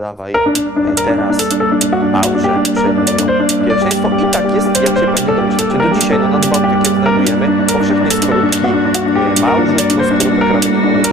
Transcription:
0.34 G2 G3 A#3 D4 A#4 D5
0.46 D4
0.55 D4, closed hi-hat
0.76 D4
0.88 D4
0.97 A#4, closed hi-hat
1.09 D4
1.18 D4
1.30 D4
1.39 A4, closed hi-hat
1.51 D4, closed hi-hat
1.60 A4
1.72 D4
1.81 D4, closed hi-hat
1.92 F#4
2.02 D4
2.14 D4
2.23 F#4, closed hi-hat
2.34 D4
2.44 G4
2.55 D4
2.65 D4, closed hi-hat
2.76 A#4
2.86 D4
2.97 D4
3.07 D5, closed hi-hat
3.18 D4, closed hi-hat
3.28 C5
3.39 D4
3.49 D4, closed hi-hat
3.60 D4
3.70 D5
3.81 G4
3.91 G4, closed hi-hat
4.12 G4
4.23 G4
4.33 D5, closed hi-hat
4.44 G4
4.54 G4
4.65 G4
4.75 C5, closed hi-hat
4.86 G4, closed hi-hat
4.96 C5
5.07 G4
5.17 closed hi-hat
5.28 A4
5.38 G4
5.49 G4
5.59 A4, closed hi-hat
5.70 G4
5.80 A#4
5.91 G4
6.01 G4, closed hi-hat
6.12 A4
6.22 G4
6.33 G4
6.43 G4, closed hi-hat
6.54 G4, closed hi-hat
6.64 G4
6.75 G4
6.85 G4, closed hi-hat
6.96 G4
7.06 F#4 A#4
7.17 D4
7.27 D4, closed hi-hat
7.48 D4
7.59 D4
7.68 A#4, closed hi-hat
7.80 D4
7.89 D4
8.01 D4
8.10 A4, closed hi-hat
8.22 D4, closed hi-hat
8.31 A4
8.43 D4
8.52 D4, closed hi-hat
8.64 F#4
8.73 D4
8.85 D4
8.94 F#4, closed hi-hat
9.06 D4
9.15 G4
9.27 D4
9.36 D4, closed hi-hat
9.48 A#4
9.57 D4
9.69 D4
9.78 D5, closed hi-hat
9.90 D4, closed hi-hat
9.99 C5
10.11 D4
10.20 D4, closed hi-hat
10.32 D4
10.41 A#4
10.53 D4
10.62 D4, closed hi-hat
10.83 D4
10.95 D4
11.04 A#4, closed hi-hat

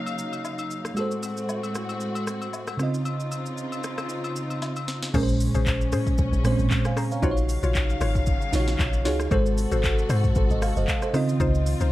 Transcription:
Already playing: C#3 F#3 A#3 D#4 F#4 C#5 F5
0.06 high agogo, shaker
0.19 shaker
0.33 high agogo, shaker
0.45 low woodblock, shaker
0.59 high agogo, shaker
0.71 shaker
0.85 cross-stick, shaker
0.95 A2 G#3 C4 F#4 A4, high agogo, shaker
1.00 C5
1.11 shaker
1.23 high agogo, shaker
1.37 shaker
1.49 low woodblock, shaker
1.63 high agogo, shaker
1.75 cross-stick, shaker
1.89 high agogo, shaker
2.00 shaker
2.15 high agogo, shaker
2.27 cross-stick, shaker
2.42 high agogo, shaker
2.53 low woodblock, shaker
2.67 cross-stick, high agogo, shaker
2.77 C#3 C4 D#4 F4, cross-stick, shaker
2.83 D#5
2.94 shaker
3.05 high agogo, shaker
3.20 shaker
3.32 high agogo, shaker
3.46 shaker
3.58 shaker
3.72 high agogo, shaker
3.84 cross-stick, shaker
3.98 cross-stick, high agogo, shaker
4.09 shaker
4.24 high agogo, shaker
4.36 shaker
4.50 high agogo, shaker
4.62 snare, low woodblock, shaker
4.76 high agogo, shaker
4.88 snare, shaker
5.03 snare, shaker
5.14 A#1 A#2 C#3 G#3 C#4 G#4 A#4 C5, kick, crash, shaker
5.23 C5
5.29 shaker
5.41 open hi-hat, shaker
5.55 A#1 C#4 G#4 C5, shaker
5.67 kick, clap, shaker
5.81 shaker
5.92 A#2 C#4 G#4 C5, cross-stick, open hi-hat, shaker
6.07 kick, shaker
6.18 A#1, kick, shaker
6.33 A#1, shaker
6.44 A#2 G#3 C4 C5, cross-stick, open hi-hat, shaker
6.52 C#4
6.59 G#1, shaker
6.70 kick, clap, shaker
6.85 F5 G#5, cross-stick, shaker
6.97 C#4 G#4 C5 A#5, cross-stick, open hi-hat, shaker
7.12 C#5 F5, shaker
7.22 A#1 C#3 F#3 D#4 F4 F#4 C5 C#5 F5, kick, shaker
7.31 C#5
7.37 shaker
7.49 open hi-hat, shaker
7.63 A#1 F4 F#4 C#5, shaker
7.75 kick, clap, shaker
7.90 shaker
8.01 G#1 F4 F#4 C#5, cross-stick, open hi-hat, shaker
8.15 kick, shaker
8.26 kick, shaker
8.42 shaker
8.53 A#1 D#4 F4 C#5, snare, open hi-hat, shaker
8.60 F#4
8.68 snare, shaker
8.79 A#1, kick, clap, shaker
8.93 shaker
9.05 C#2 D#4 F4 F#4 G#4 C#5, snare, open hi-hat, shaker
9.20 cross-stick, shaker
9.31 G#1 C3 G#3 F#4 A4 C5, kick, shaker
9.46 shaker
9.58 open hi-hat, shaker
9.72 G#1 F#4 A4 C5, shaker
9.84 kick, clap, shaker
9.99 shaker
10.09 G#2 F#4 A4 C5, cross-stick, open hi-hat, shaker
10.24 kick, shaker
10.35 G#1 A4 C5, kick, shaker
10.50 G#1 C5 D#5, shaker
10.62 F5, cross-stick, open hi-hat, shaker
10.76 F#1 C5 D#5, shaker
10.88 kick, clap, shaker
11.02 A4 C5, cross-stick, shaker
11.13 C#3 D#3 C4 D#4 F4 C5 D#5, cross-stick, open hi-hat, shaker
11.29 shaker
11.40 C#2 D#4 F4 C5, kick, shaker
11.55 shaker
11.66 open hi-hat, shaker
11.80 C#2 D#4 F4 C5, shaker

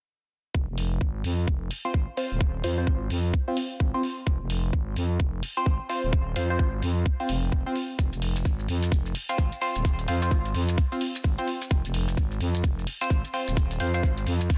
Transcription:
0.55 F1, kick
0.69 F1
0.78 open hi-hat
1.01 G#1, kick
1.24 F2, open hi-hat
1.48 F1, kick
1.71 open hi-hat
1.85 C4 F4 C5
1.94 G#1, kick
2.17 C4 F4 C5, open hi-hat
2.31 D#1
2.41 kick
2.64 F2 C4 F4 C5, open hi-hat
2.78 C4 F4 C5
2.87 G#1, kick
3.10 F2, open hi-hat
3.34 kick
3.48 C4 F4 C5
3.57 open hi-hat
3.80 G#1, kick
3.94 C4 F4 C5
4.03 open hi-hat
4.27 F1, kick
4.41 F1
4.50 open hi-hat
4.73 G#1, kick
4.96 F2, open hi-hat
5.20 F1, kick
5.43 open hi-hat
5.57 C4 F4 C5
5.66 G#1, kick
5.89 C4 F4 C5, open hi-hat
6.04 D#1
6.13 kick
6.36 F2 C4 F4 C5, open hi-hat
6.50 C4 F4 C5
6.59 G#1, kick
6.82 F2, open hi-hat
7.06 kick
7.20 C4 F4 C5
7.29 F1, open hi-hat
7.52 kick
7.66 C4 F4 C5
7.76 open hi-hat
7.99 F1, kick, maracas
8.13 F1, closed hi-hat, maracas
8.22 open hi-hat
8.36 closed hi-hat, maracas
8.45 G#1, kick, maracas
8.59 maracas
8.68 F2, open hi-hat
8.83 closed hi-hat, maracas
8.92 F1, kick, maracas
9.06 maracas
9.15 open hi-hat
9.29 C4 F4 C5, closed hi-hat, maracas
9.38 G#1, kick, maracas
9.52 closed hi-hat, maracas
9.61 C4 F4 C5, open hi-hat
9.75 D#1, closed hi-hat, maracas
9.85 kick, maracas
9.99 closed hi-hat, maracas
10.08 F2 C4 F4 C5, open hi-hat
10.22 C4 F4 C5, closed hi-hat, maracas
10.31 G#1, kick, maracas
10.45 closed hi-hat, maracas
10.55 F2, open hi-hat
10.69 closed hi-hat, maracas
10.78 kick, maracas
10.92 C4 F4 C5, maracas
11.01 open hi-hat
11.15 closed hi-hat, maracas
11.24 G#1, kick, maracas
11.38 C4 F4 C5, closed hi-hat, maracas
11.48 open hi-hat
11.62 closed hi-hat, maracas
11.71 F1, kick, maracas
11.85 F1, closed hi-hat, maracas
11.94 open hi-hat
12.08 closed hi-hat, maracas
12.17 G#1, kick, maracas
12.31 maracas
12.41 F2, open hi-hat
12.55 closed hi-hat, maracas
12.64 F1, kick, maracas
12.79 maracas
12.87 open hi-hat
13.01 C4 F4 C5, closed hi-hat, maracas
13.10 G#1, kick, maracas
13.24 closed hi-hat, maracas
13.34 C4 F4 C5, open hi-hat
13.47 D#1, closed hi-hat, maracas
13.57 kick, maracas
13.71 closed hi-hat, maracas
13.80 F2 C4 F4 C5, open hi-hat
13.94 C4 F4 C5, closed hi-hat, maracas
14.03 G#1, kick, maracas
14.18 closed hi-hat, maracas
14.27 F2, open hi-hat
14.41 closed hi-hat, maracas
14.50 kick, reverse cymbal, maracas

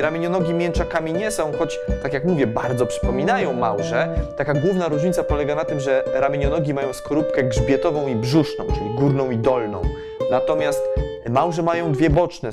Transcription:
Already playing: G3
0.02 D5
0.40 B4
0.75 G3 B4, kick
1.14 D5
1.53 B4
1.88 G3 D5, kick
2.28 B4
2.63 D5
3.03 G3 D5, kick
3.40 F3 B4
3.78 E3 D5
4.17 D3, kick
4.55 D5
4.93 C5
5.30 D3 D5, kick
5.68 D5
6.06 C5
6.43 D3 C5, kick
6.82 D5
7.19 C5
7.56 D3 A4, kick
7.95 G#4
8.33 A4
8.69 G#4, kick
8.74 D3
9.07 F#4
9.44 G#4
9.83 D3 A4, kick
10.20 C5
10.58 G#4
10.97 D3 A4, kick
11.35 G#4
11.73 G4
11.96 F#4
12.10 kick

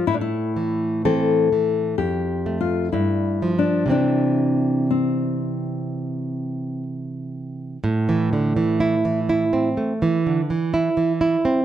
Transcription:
0.07 A2 E4
0.14 D4
0.21 E4
0.56 E3
1.05 E3 C4 A4
1.53 E3
1.98 F2 G4
2.46 A3
2.61 F4
2.92 G2 E4
3.42 F3
3.59 D4
3.86 C3 E3 C4
3.91 D4
4.90 C4
7.84 A2
8.09 E3
8.33 D3
8.57 E3
8.80 E4
9.05 E3
9.29 E4
9.53 C4
9.77 A3
10.02 E3
10.26 D3
10.50 E3
10.74 E4
10.97 E3
11.21 E4
11.45 C4

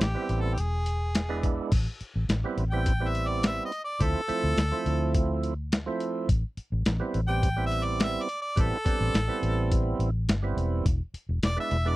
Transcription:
0.01 A1 G4, snare, closed hi-hat
0.14 G3 B3 C4 E4
0.29 A1, closed hi-hat
0.41 A4
0.54 G4, closed hi-hat
0.58 E1 G#4
0.86 closed hi-hat
1.15 snare, closed hi-hat
1.29 G#3 B3 D4 E4
1.43 kick, closed hi-hat
1.72 A1, kick, closed hi-hat, crash
2.01 muted fingered electric bass stroke, closed hi-hat
2.16 A1
2.29 A1, snare, closed hi-hat
2.44 G3 B3 C4 E4
2.57 A1, closed hi-hat
2.71 G3 B3 C4 E4 G5
2.86 kick, closed hi-hat
3.00 G3 B3 C4 E4
3.08 E5
3.15 closed hi-hat
3.28 D5
3.43 E5, snare, closed hi-hat
3.65 D#5
3.72 closed hi-hat
3.84 D5
3.99 D2 F3 A3 C4 E4 A4, kick, closed hi-hat
4.28 F3 A3 C4 E4, muted fingered electric bass stroke, closed hi-hat
4.44 D2
4.58 D2, snare, closed hi-hat
4.72 F3 A3 C4 E4
4.86 D2, closed hi-hat
5.14 kick, closed hi-hat
5.43 closed hi-hat
5.72 snare, closed hi-hat
5.86 F3 A3 C4 E4
6.00 closed hi-hat
6.29 A1, kick, closed hi-hat
6.57 muted fingered electric bass stroke, closed hi-hat
6.72 A1
6.86 A1, snare, closed hi-hat
7.00 G3 B3 C4 E4
7.14 A1, closed hi-hat
7.27 G3 B3 C4 G4 G5
7.43 kick, closed hi-hat
7.57 G3 B3 C4 E4
7.66 E5
7.72 closed hi-hat
7.85 D5
8.00 E5, snare, closed hi-hat
8.22 D5
8.29 closed hi-hat
8.42 D5
8.56 A1 G3 B3 C4 E4, kick, closed hi-hat
8.61 A4
8.85 G3 B3 C4 D4, muted fingered electric bass stroke, kick, closed hi-hat
9.01 A1
9.14 A1, snare, closed hi-hat
9.28 G3 B3 C4 E4
9.43 A1, closed hi-hat
9.71 kick, closed hi-hat
9.99 A1, closed hi-hat
10.28 G1, snare, closed hi-hat
10.42 G3 B3 C4 E4
10.57 E1, closed hi-hat
10.86 E1, kick, closed hi-hat
11.14 muted fingered electric bass stroke, closed hi-hat
11.29 E1
11.43 E1 D5, snare, closed hi-hat
11.56 G#3 B3 D4 E4 E5
11.71 E1, closed hi-hat
11.85 G#3 B3 D4 E4 D5

